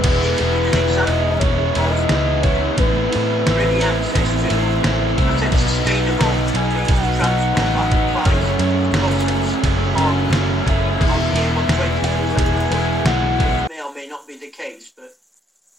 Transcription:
<<
  \new Staff \with { instrumentName = "Soft synth lead" } { \time 4/4 \key e \major \tempo 4 = 88 b'4. dis''8 cis''8. dis''8. cis''8 | b'8 b'2 r4. | r4. gis''8 fis''8 fis''4. | cis''2 r4. e''8~ |
e''4. gis''4. fis''4 | }
  \new Staff \with { instrumentName = "Overdriven electric guitar" } { \time 4/4 \key e \major <e gis b e'>8 <gis b e'>8 <e gis b e'>8 <gis b e'>8 <e gis b e'>8 <gis b e'>8 <e gis b e'>8 <gis b e'>8 | <a, e a c' e'>8 <a c' e'>8 <e a c' e'>8 <a c' e'>8 <a, e a c' e'>8 <a c' e'>8 <e a c' e'>8 <a c' e'>8 | <b, fis b dis'>8 <fis b dis'>8 <b, fis b dis'>8 <fis b dis'>8 <b, fis b dis'>8 <fis b dis'>8 <b, fis b dis'>8 <fis b dis'>8 | <fis, cis fis a cis'>8 <fis a cis'>8 <cis fis a cis'>8 <fis a cis'>8 <fis, cis fis a cis'>8 <fis a cis'>8 <cis fis a cis'>8 <fis a cis'>8 |
<e gis b e'>8 <gis b e'>8 <e gis b e'>8 <gis b e'>8 <e gis b e'>8 <gis b e'>8 <e gis b e'>8 <gis b e'>8 | }
  \new Staff \with { instrumentName = "Overdriven electric guitar" } { \time 4/4 \key e \major <e gis b e'>4 <e gis b e'>4. <gis b e'>8 <e gis b e'>8 <gis b e'>8 | <a, e a c' e'>4 <e a c' e'>4. <a c' e'>8 <e a c' e'>8 <a c' e'>8 | <b, fis b dis'>4 <b, fis b dis'>4. <fis b dis'>8 <b, fis b dis'>8 <fis b dis'>8 | <fis, cis fis a cis'>4 <cis fis a cis'>4. <fis a cis'>8 <cis fis a cis'>8 <fis a cis'>8 |
<e gis b e'>4 <e gis b e'>4. <gis b e'>8 <e gis b e'>8 <gis b e'>8 | }
  \new Staff \with { instrumentName = "Picked electric bass" } { \clef bass \time 4/4 \key e \major e,,8 e,,8 e,,8 e,,8 e,,8 e,,8 cis,4 | a,,8 a,8 a,,4 a,,8 a,,8 a,,8 c,8 | b,,8 b,,8 b,,8 b,,8 b,,8 b,,8 a,,4 | fis,,8 fis,8 fis,,4 fis,,8 fis,,8 fis,,8 fis,,8 |
e,,8 e,,8 e,,8 e,,8 e,,8 e,,8 b,,4 | }
  \new DrumStaff \with { instrumentName = "Drums" } \drummode { \time 4/4 <cymc bd cymr>8 cymr8 <cymr sn>8 cymr8 <bd cymr>8 cymr8 <cymr sn>8 <bd cymr>8 | <bd cymr>8 cymr8 <cymr sn>8 cymr8 <bd cymr>8 cymr8 <cymr sn>8 <bd cymr>8 | <cymc bd>8 cymr8 <cymr sn>8 cymr8 <bd cymr>8 cymr8 <cymr sn>8 <bd cymr>8 | <bd cymr>16 sn16 cymr8 <cymr sn>8 cymr8 <bd cymr>8 cymr8 <cymr sn>8 <bd cymr>8 |
<cymc bd>8 cymr8 <cymr sn>8 cymr8 <bd cymr>8 cymr8 <cymr sn>8 <bd cymr>8 | }
>>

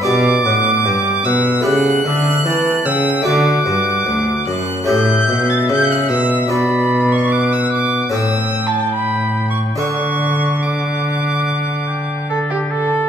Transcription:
<<
  \new Staff \with { instrumentName = "Violin" } { \time 4/4 \key d \major \tempo 4 = 74 d'''4. e'''8 fis'''4. e'''8 | d'''4. fis'''8 g'''8. a'''16 g'''16 fis'''16 e'''8 | b''8. cis'''16 d'''16 e'''16 d'''8 \tuplet 3/2 { e'''4 a''8 b''4 cis'''8 } | cis'''4 d'''2 a'16 g'16 a'8 | }
  \new Staff \with { instrumentName = "Oboe" } { \time 4/4 \key d \major d''8 fis''8 g''8 fis''8 fis''8 e''8 a''8 g''8 | fis''4. r8 e''2 | d''4 fis''4 g''2 | fis''4 fis''4. g''8 a'16 g'16 a'8 | }
  \new Staff \with { instrumentName = "Harpsichord" } { \time 4/4 \key d \major <b d' g'>2 <a e' g'>2 | <a d' fis'>2 <a cis' g'>2 | <d' fis'>2 <cis' a'>2 | <d' a'>1 | }
  \new Staff \with { instrumentName = "Harpsichord" } { \clef bass \time 4/4 \key d \major b,8 a,8 g,8 b,8 cis8 d8 e8 cis8 | d8 g,8 d,8 fis,8 a,8 b,8 cis8 b,8 | b,2 a,2 | d2.~ d8. r16 | }
  \new Staff \with { instrumentName = "Cello" } { \clef bass \time 4/4 \key d \major b,8 a,8 g,8 b,8 cis8 d8 e8 cis8 | d8 g,8 d,8 fis,8 a,8 b,8 cis8 b,8 | b,2 a,2 | d2.~ d8. r16 | }
>>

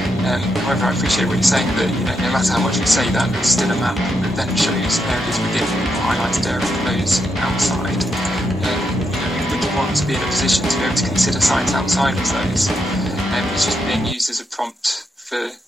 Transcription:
<<
  \new Staff \with { instrumentName = "Distorted electric guitar" } { \clef bass \time 4/4 \key b \minor \tempo 4 = 119 <b,, fis,>16 <b,, fis,>8 <b,, fis,>16 <a, e>16 <b,, fis,>16 <b,, fis,>16 <b,, fis,>16 <b,, fis,>16 <b,, fis,>16 <b,, fis,>16 <b,, fis,>16 <b,, fis,>16 <a, e>16 <b,, fis,>16 <b,, fis,>16 | r16 <b,, fis,>16 <b,, fis,>8 <b,, fis,>16 <b,, fis,>16 <d, a, d>8 <b,, fis,>16 <b,, fis,>16 <b,, fis,>16 <b,, fis,>16 <b,, fis,>16 <b,, fis,>16 r16 <fis, cis>16 | <b,, fis,>16 <b,, fis,>8 <b,, fis,>16 <a, e>16 <b,, fis,>16 <a, e a>8 <b,, fis, b,>8 <a, e a>8 <b,, fis, b,>8 <d, a, d>8 | <b,, fis, b,>8 <b,, fis,>8 <b,, fis, b,>8 <b,, fis,>8 <b,, fis,>8 <b,, fis, b,>8 <b,, fis,>8 <b,, fis,>8 |
<b,, fis, b,>8 <b,, fis,>8 <b,, fis, b,>8 <b,, fis,>8 <e, b, e>8 <e, b, e>8 <g, d g>8 <g, d>8 | <b,, fis, b,>8 <b,, fis,>8 <b,, fis, b,>8 <b,, fis,>8 <b,, fis,>8 <b,, fis, b,>8 <b,, fis,>8 <b,, fis,>8 | <b,, fis, b,>8 <b,, fis,>8 <b,, fis, b,>8 <b,, fis,>8 <g, d g>8 <g, d g>8 <d, a, d>8 <d, a,>8 | }
  \new Staff \with { instrumentName = "Picked electric bass" } { \clef bass \time 4/4 \key b \minor b,,,16 b,,,8 b,,,16 a,,16 b,,,16 b,,,16 b,,,16 b,,,16 b,,,16 b,,,16 b,,,16 b,,,16 a,,16 b,,,16 b,,,16 | r16 b,,,16 b,,,8 b,,,16 b,,,16 d,,8 b,,,16 b,,,16 b,,,16 b,,,16 b,,,16 b,,,16 r16 fis,,16 | b,,,16 b,,,8 b,,,16 a,,16 b,,,16 a,,8 b,,,8 a,,8 b,,,8 d,,8 | b,,,8 b,,,8 b,,,8 a,,8 b,,,8 fis,,8 b,,8 a,,8 |
b,,,4 b,,,8 b,,,8 e,,8 fis,,8 g,,8 ais,,8 | b,,,8 b,,,8 b,,,8 a,,8 b,,,8 fis,,8 b,,8 a,,8 | b,,,4 b,,,8 b,,,8 g,,8 e,8 d,,8 ais,,8 | }
  \new DrumStaff \with { instrumentName = "Drums" } \drummode { \time 4/4 <cymc bd>4 <cymc sn>4 <cymc bd>4 <cymc sn>16 bd8. | <cymc bd>16 bd8. <cymc sn>8 bd8 <cymc bd>4 <cymc sn>8. bd16 | <cymc bd>4 <cymc sn>8 bd8 <cymc bd>4 <cymc sn>8 bd8 | <bd rb>16 bd16 bd16 bd16 <bd rb sn>16 bd16 bd16 bd16 <bd rb>16 bd16 bd16 bd16 <bd rb sn>16 bd16 bd16 bd16 |
<bd rb>16 bd16 bd16 bd16 <bd rb sn>16 bd16 bd16 bd16 <bd rb>16 bd16 bd16 bd16 <bd rb sn>16 bd16 bd16 bd16 | <bd rb>16 bd16 bd16 bd16 <bd rb sn>16 bd16 bd16 bd16 <bd rb>16 bd16 bd16 bd16 <bd rb sn>16 bd16 bd16 bd16 | <bd rb>16 bd16 bd16 bd16 <bd rb sn>16 bd16 bd16 bd16 <bd rb>16 bd16 bd16 bd16 <bd rb sn>16 bd16 bd16 bd16 | }
>>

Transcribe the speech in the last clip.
Um, however, I appreciate what you're saying that you know no matter how much we say that, there's still a map that then shows areas within a highlighted area and those outside. Um, you know, we would want to be in a position to be able to consider sites outside of those. Um, it's just being used as a prompt for